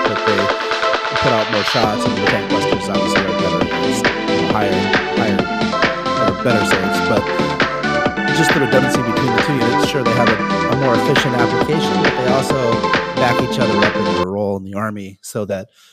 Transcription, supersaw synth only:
X:1
M:4/4
L:1/16
Q:1/4=135
K:G
V:1 name="Supersaw synth"
[Ae]2 z [ce] [Ae]2 z [ce] [Ae]2 [Ae]2 z4 | [Bd]2 z [GB]2 z [GB]3 z [Bd]2 z [Bd]2 z | [GB]3 z [GB]2 [GB]2 z [FA]6 z | [A=f]2 z [ce]2 z [ce]3 z [Af]2 z [Af]2 z |
[Ac]3 z [ce]2 [df]2 z [fa]6 z | [Bd]2 z [GB]2 z [GB]3 z [Bd]2 z [Bd]2 z | [GB]3 z [GB]2 [GB]2 z [FA]6 z | [Ac]2 z [Ac]2 z [Ac]3 z [Ac]2 z [Ac]2 z |]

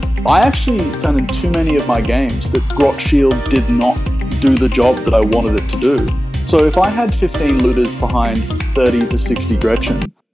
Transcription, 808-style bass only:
X:1
M:4/4
L:1/16
Q:"Swing 16ths" 1/4=119
K:Cm
V:1 name="808-style bass" clef=bass
C,, z C,, E,, z6 G,,, G,,, z3 G,,, | C,, z C,, E,, z6 G,,, G,,, z3 G,,, | C,, z C,, E,, z6 G,,, G,,, z3 G,,, | C,, z C,, E,, z6 G,,, G,,, z3 G,,, |
C,, z C,, E,, z6 F,, B,,,3 G,,, z |]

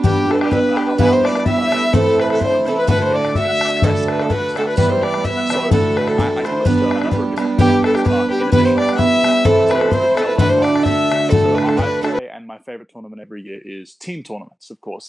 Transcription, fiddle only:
X:1
M:2/4
L:1/16
Q:"Swing" 1/4=128
K:G
V:1 name="Fiddle"
G2 A G B2 G B | B c d2 e4 | A2 B A c2 A B | B c d2 e4 |
A2 B A B2 A B | B c d2 e4 | A2 B A3 c2 | B4 z4 |
G2 A G B2 G B | B c d2 e4 | A2 B A c2 A B | B c d2 e4 |
A2 B A B2 A B |]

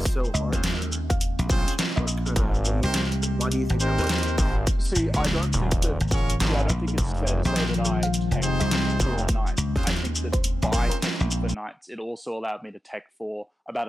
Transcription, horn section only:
X:1
M:4/4
L:1/16
Q:"Swing 16ths" 1/4=104
K:Bbdor
V:1 name="Horn section"
z3 [CDFAc] z6 [CDFAc] z4 z | z3 [CEGBc] z6 [CEGBc]4 [CEGBc] z | z3 [DFABd] z6 [DFABd] z4 z | z3 [CEGAc] z6 [CEGAc]4 [CEGAc] z |
z3 [CDFAc] z6 [CDFAc] z4 z |]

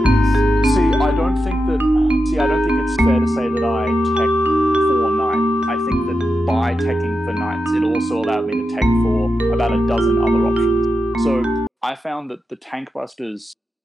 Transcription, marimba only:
X:1
M:5/4
L:1/8
Q:1/4=103
K:Eb
V:1 name="Marimba"
C A C G2 C E C A C | B,2 B B, G E G2 B, G | C A C A2 C E C A C | B,2 B B, F B, F2 B, G |]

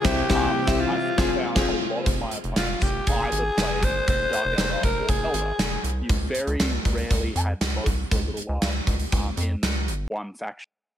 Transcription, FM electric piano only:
X:1
M:4/4
L:1/16
Q:1/4=119
K:Fm
V:1 name="FM electric piano"
[C,C=EGc]2 [C,CEGc]2 z [C,CEGc]2 z2 [CFAc]2 z [CFAc]2 z2 | z16 | z16 | z16 |
z16 |]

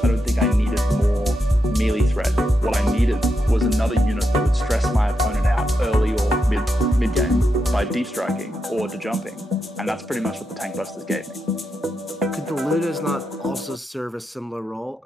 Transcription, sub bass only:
X:1
M:4/4
L:1/16
Q:"Swing 16ths" 1/4=122
K:Em
V:1 name="Sub bass" clef=bass
z2 B,,, z3 B,,, z3 B,,, F,,, z2 B,,, z | z2 B,,, z3 B,,, z3 B,,, F,,, z2 B,,, z | z2 B,,, z3 B,,, z3 B,,, F,,, z2 B,,, z | z2 B,,, z3 B,,, z3 B,,, B,,, z2 B,,, z |
z16 | z16 | z16 |]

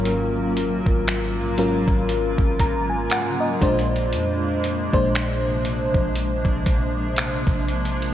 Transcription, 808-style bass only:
X:1
M:4/4
L:1/16
Q:"Swing 16ths" 1/4=59
K:Bbm
V:1 name="808-style bass" clef=bass
A,,,3 A,,,2 B,,, A,,, A,,,2 A,,,3 z2 B,,,2 | F,,3 B,,,4 B,,,2 B,,,4 B,,,3 |]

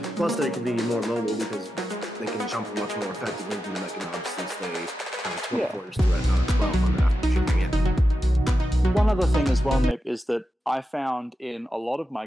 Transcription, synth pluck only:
X:1
M:4/4
L:1/16
Q:1/4=121
K:B
V:1 name="Synth pluck"
F, G, A, C F, G, z3 A, z2 C z F, G, | G, z A, B, z2 D G, A, z3 B, D z2 | G, A, B, D G, A, z3 B, G z4 z | [F,F] z3 [B,B] [Dd] [F,F] z [B,B] z [Dd] [F,F] [B,B] z [Dd] [F,F] |
z4 [B,B] [Dd] z [F,F] [B,B] z2 [Dd] [F,F] z [B,B] [Dd] |]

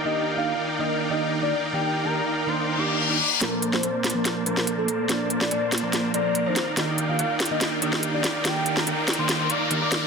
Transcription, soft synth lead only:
X:1
M:4/4
L:1/16
Q:1/4=143
K:Bb
V:1 name="Soft synth lead"
e2 z f2 z2 e2 z e2 z d2 z | g3 b4 c'3 d'2 z d'2 z | B2 z c4 B2 z B2 z A3 | d2 z d2 z2 d2 z d3 c2 z |
e2 z f2 z2 e2 z e2 z d3 | g3 b2 z2 c'3 d'2 z d'3 |]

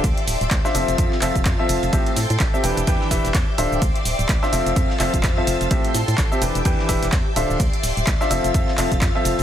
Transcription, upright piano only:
X:1
M:4/4
L:1/16
Q:"Swing 16ths" 1/4=127
K:Flyd
V:1 name="Upright piano"
z4 z [DFce] [F,CFAe]2 [F,CFAe] z [F,CFAe] z2 [F,CFAe]3 | [A,,CGAe]2 z3 [CGAe] [E,DGBg] z [E,DGBg]2 [E,DGBe] z3 [D,DFce]2 | z4 z [DFce] [F,CFAe]2 [F,CFAe] z [F,CFAe] z2 [F,CFAe]3 | [A,,CGAe]2 z3 [CGAe] [E,DGBg] z [E,DGBg]2 [E,DGBe] z3 [D,DFce]2 |
z4 z [DFce] [F,CFAe]2 [F,CFAe] z [F,CFAe] z2 [F,CFAe]3 |]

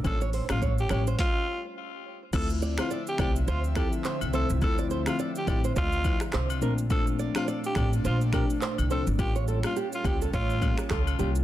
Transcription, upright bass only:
X:1
M:4/4
L:1/16
Q:"Swing 16ths" 1/4=105
K:Dm
V:1 name="Upright bass" clef=bass
A,,,3 A,,,3 A,,,2 z8 | D,,4 z2 C,,2 D,,3 z2 C,,2 C,, | D,,4 z2 A,,,2 D,,3 z C,,2 B,,,2- | B,,,4 z2 A,,,2 B,,,3 z2 C,,2 G,,, |
A,,,4 z2 ^C,,2 A,,,3 z C,,2 =C,,2 |]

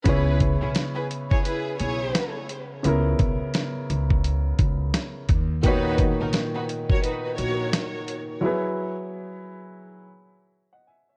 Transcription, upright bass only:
X:1
M:4/4
L:1/16
Q:"Swing 16ths" 1/4=86
K:C#dor
V:1 name="Upright bass" clef=bass
C,,3 B,,, z6 B,,,2 z4 | C,,2 B,,, z3 C,,4 C,,2 z2 D,,2- | D,,3 B,,, z6 A,,,2 z4 | z16 |]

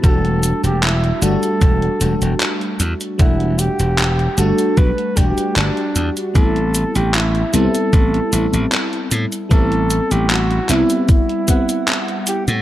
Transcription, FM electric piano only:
X:1
M:4/4
L:1/8
Q:1/4=76
K:Em
V:1 name="FM electric piano"
[G,A,DF]3 [G,A,DF]2 [G,A,DF]3 | [G,A,Df]3 [G,A,DF]2 [G,A,DG]3 | [G,B,CE]3 [G,B,CE]2 [G,B,CE]3 | [G,B,CE]3 [G,B,CE]2 [G,B,Cf]3 |]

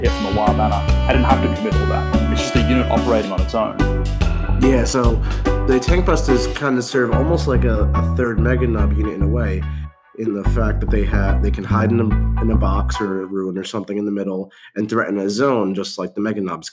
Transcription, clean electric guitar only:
X:1
M:4/4
L:1/8
Q:"Swing 16ths" 1/4=72
K:D
V:1 name="Clean electric guitar"
z [A,CF] z [A,CF] z [A,CF] z [A,CF] | z [DFB] z [DFB] z [DFB] z [DFB] | z [A,CF] z6 | z8 |]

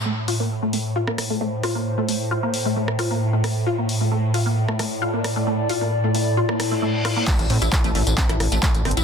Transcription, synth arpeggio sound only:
X:1
M:4/4
L:1/16
Q:1/4=133
K:Am
V:1 name="Synth arpeggio sound"
A, z F _B, z A, A, z F B, z A, A, z F B, | z A, A, z F _B, z A, A, z F B, z A, A, z | F _B, z A, A, z F B, z A, A, z F B, z A, | A, z F _B, z A, A, z F B, z A, A, z F B, |
A, z C E z A, A, z C E z A, A, z C E |]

